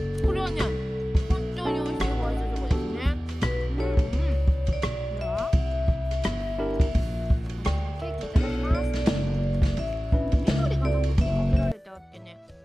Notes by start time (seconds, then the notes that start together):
Already playing: F#1 A4
0.23 C4 E4 F#4 A4, kick
0.47 ride
0.59 C2, cross-stick, hi-hat pedal, ride
1.15 kick, cross-stick, ride
1.30 B1, kick, ride
1.65 C#4 D#4 F#4 A4 A5
1.86 ride
2.00 A1 F#5, cross-stick, hi-hat pedal, ride
2.22 D#5
2.37 F#5
2.56 ride
2.71 E2 D4 F#4 G4 A4, kick, ride
3.06 kick
3.29 cross-stick, ride
3.41 B1 B4, cross-stick, hi-hat pedal, ride
3.77 D4 F#4 G4 A4 C#5
3.97 kick, ride
4.13 C#2, ride
4.48 kick
4.67 kick, ride
4.73 D5
4.82 B1, cross-stick, hi-hat pedal, ride
5.21 E5
5.38 muted upright bass stroke, ride
5.53 C2, kick, ride
5.88 kick
6.11 cross-stick, ride
6.24 G1, cross-stick, hi-hat pedal, ride
6.59 D4 E4 G4 A#4
6.80 kick, ride
6.95 A#1, kick, ride
7.30 kick
7.49 ride
7.65 D2 D5 G5, cross-stick, hi-hat pedal, ride
8.02 A#4 E5
8.21 A4 D5, muted upright bass stroke, ride
8.35 B1 B3 D4 E4 G#4, kick, crash
8.41 A4 C#5
8.71 D5, kick
8.93 snare, ride
9.06 F#1, snare, hi-hat pedal, ride
9.62 kick, snare, ride
9.77 A1 E5, ride
10.12 C#4 D4 E4 B4, kick
10.32 kick, ride
10.47 C#2, snare, hi-hat pedal, ride
10.83 C4 E4 F#4 A4 D5
11.03 ride
11.18 F#1 E5, kick, ride
11.53 E5, kick